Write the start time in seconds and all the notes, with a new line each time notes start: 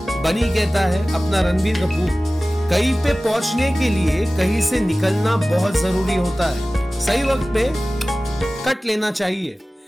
Already playing: C#3 G#3 A#3 F4 G#4
0.08 A#1 C#5, shaker
0.24 open hi-hat, shaker
0.41 D#2 D#3 G#4 A#4 D#5, kick, open hi-hat, shaker
0.58 open hi-hat
0.74 G#4, shaker
0.91 open hi-hat, shaker
1.08 D#4, open hi-hat, shaker
1.25 open hi-hat
1.34 shaker
1.41 D#5, kick
1.58 open hi-hat, shaker
1.74 G#4, finger snap, open hi-hat, shaker
1.91 open hi-hat, claves
2.07 D#4, kick, shaker
2.25 open hi-hat, shaker
2.41 G#4, open hi-hat, shaker
2.74 D#5, shaker
2.91 open hi-hat, shaker
2.96 open hi-hat
3.02 open hi-hat
3.08 A#4 D#5, kick, open hi-hat, shaker
3.25 open hi-hat
3.42 G#4, shaker
3.57 D#2, open hi-hat, claves, shaker
3.75 D#4, open hi-hat, shaker
3.92 open hi-hat
4.08 D#5, kick, shaker
4.25 open hi-hat, shaker
4.41 G#4, finger snap, open hi-hat, shaker
4.58 open hi-hat, claves
4.74 D#4, kick, shaker
4.91 G#2, open hi-hat, shaker
5.08 G#4, open hi-hat, shaker
5.41 D#5, shaker
5.58 open hi-hat, shaker
5.74 A#1 C#3 F4 A#4 C#5, kick, open hi-hat, shaker
5.91 open hi-hat
6.07 G#4 F5, shaker
6.24 open hi-hat, shaker
6.41 F4, open hi-hat, shaker
6.58 open hi-hat
6.74 C#5, kick, shaker
6.92 open hi-hat, shaker
7.07 G#4 F5, finger snap, open hi-hat, shaker
7.24 open hi-hat, claves
7.41 F4, kick, shaker
7.58 open hi-hat, shaker
7.74 G#4, open hi-hat, shaker
8.08 C#5 G#5, shaker
8.25 open hi-hat, shaker
8.41 A#4 C#5, kick, open hi-hat, shaker
8.58 open hi-hat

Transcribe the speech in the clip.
बनी कहता है अपना रणबीर कपूर। कहीं पे पहुँचने के लिए कहीं से निकलना बहुत ज़रूरी होता है। सही वक्त पे कट लेना चाहिए।